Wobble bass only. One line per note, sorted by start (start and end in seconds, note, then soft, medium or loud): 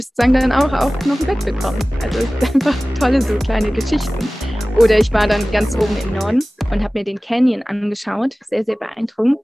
0.21 0.39 F1 medium
0.41 0.50 G#1 medium
0.51 0.70 C2 loud
0.71 0.99 F1 medium
1.21 1.30 C2 loud
1.31 1.79 G#1 loud
1.91 2.10 C#2 loud
2.11 2.30 A#1 loud
2.31 2.50 C2 medium
2.71 2.79 C2 loud
2.81 2.99 C2 loud
3.01 3.39 C2 medium
3.41 3.59 F1 loud
3.61 3.70 G#1 medium
3.71 3.90 C2 loud
3.91 4.19 F1 loud
4.41 4.50 C2 loud
4.51 4.99 G#1 medium
5.11 5.30 C2 medium
5.31 5.50 G#1 loud
5.51 5.70 A#1 loud
5.71 5.90 C2 loud
5.91 6.10 G#1 loud
6.11 6.30 F2 loud
6.61 6.79 F1 loud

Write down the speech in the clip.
ich sozusagen dann auch, auch noch ein Bett bekommen. Also es ist einfach tolle so kleine Geschichten. Oder ich war dann ganz ja. oben im Norden und habe mir den Canyon angeschaut. Sehr, sehr beeindruckend.